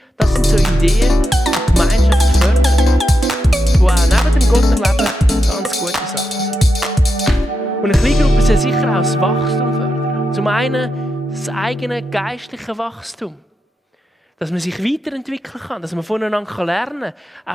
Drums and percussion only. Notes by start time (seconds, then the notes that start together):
0.22 kick, tambourine
0.36 cross-stick, open hi-hat
0.44 open hi-hat, tambourine
0.58 closed hi-hat, tambourine
0.66 clap
0.80 closed hi-hat
0.88 open hi-hat, tambourine
1.02 closed hi-hat, tambourine
1.10 tambourine
1.24 closed hi-hat
1.32 kick, open hi-hat, tambourine
1.46 closed hi-hat, tambourine
1.54 clap
1.68 kick, closed hi-hat
1.76 open hi-hat, tambourine
1.90 closed hi-hat, tambourine
1.98 tambourine
2.12 cross-stick, open hi-hat
2.20 open hi-hat, tambourine
2.34 closed hi-hat, tambourine
2.42 clap
2.56 closed hi-hat
2.64 open hi-hat, tambourine
2.78 closed hi-hat, tambourine
2.86 tambourine
3.00 closed hi-hat
3.08 kick, open hi-hat, tambourine
3.23 closed hi-hat, tambourine
3.31 clap
3.44 kick, closed hi-hat
3.53 open hi-hat, tambourine
3.67 closed hi-hat, tambourine
3.75 kick
3.89 cross-stick, open hi-hat
3.97 open hi-hat, tambourine
4.11 closed hi-hat, tambourine
4.19 clap
4.33 closed hi-hat
4.41 open hi-hat, tambourine
4.55 closed hi-hat, tambourine
4.63 tambourine
4.77 closed hi-hat
4.85 kick, open hi-hat, tambourine
4.99 closed hi-hat, tambourine
5.07 clap
5.21 kick, closed hi-hat
5.29 open hi-hat, tambourine
5.43 closed hi-hat, tambourine
5.51 tambourine
5.65 cross-stick, open hi-hat
5.73 open hi-hat, tambourine
5.87 closed hi-hat, tambourine
5.95 clap
6.09 closed hi-hat
6.17 open hi-hat, tambourine
6.31 closed hi-hat, tambourine
6.39 tambourine
6.53 closed hi-hat
6.61 kick, open hi-hat, tambourine
6.75 closed hi-hat, tambourine
6.83 clap
6.97 kick, closed hi-hat
7.05 open hi-hat, tambourine
7.19 closed hi-hat, tambourine
7.27 kick, snare
7.94 kick, crash